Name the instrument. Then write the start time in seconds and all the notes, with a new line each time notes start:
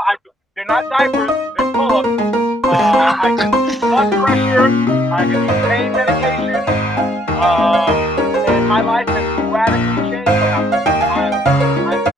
honky-tonk piano
0.69 D#4 D#5 D#6
0.99 C4 C5 C6
1.13 C#4 C#5 C#6
1.28 D#4 D#5 D#6
1.58 C4 C5 C6
1.74 A#3 A#4 A#5
1.89 C4 C5 C6
2.04 A#3 A#4 A#5
2.18 G#3 G#4 G#5
2.33 A#3 A#4 A#5
2.63 C4 C5 C6
2.79 G#3 G#4 G#5
2.93 C4 C5 C6
3.23 A#3 A#4 A#5
3.38 G#3 G#4 G#5
3.52 C4 C5 C6
3.82 A#3 A#4 A#5
3.97 G#3 G#4 G#5
4.12 G3 G4 G5
4.27 G#2 C4
4.57 A#2 C#4
4.87 C3 D#4
5.18 A#2 C#4
5.34 A#4 C#5
5.48 G#1 G#2 C5 D#5
5.63 A#4 C#5
5.78 G#3 C4 D#4
5.94 C5 D#5
6.07 D#2 D#3 C#5 F5
6.23 D#5 G5
6.38 G#3 C4 D#4
6.54 C#5 F5
6.67 G#1 G#2 C5 D#5
6.97 G#3 C4 D#4 F5 G#5
7.28 D#2 D#3
7.42 D#5 G5
7.58 G#3 C4 D#4
7.73 C#5 F5
7.87 D#2 D#3 A#4 D#5
8.18 G3 C#4 D#4 A#4 C#5
8.34 G#4 C5
8.47 A#1 A#2 G4 A#4
8.78 G3 C#4 D#4
9.07 D#2 D#3
9.37 G3 C#4 D#4
9.67 A#1 A#2
9.96 G3 C#4 D#4
10.26 G#1 G#2 C5 F5
10.41 C5 D#5
10.56 G#3 C4 D#4
10.72 C#5 F5
10.86 D#2 D#3 D#5 G5
11.01 F5 G#5
11.15 G#3 C4 D#4
11.32 D#5 G5
11.46 C#2 C#3 C#5 F5
11.60 A#4 C#5
11.76 G#3 C#4 F4
11.92 A#4 C#5
12.06 G#1 G#2 C#5 F5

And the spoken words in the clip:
I, they're not diapers. They're pull-ups. Uh, I can do blood pressure. I can do pain medication. Um, and my life has radically changed, and I'm I'm I'm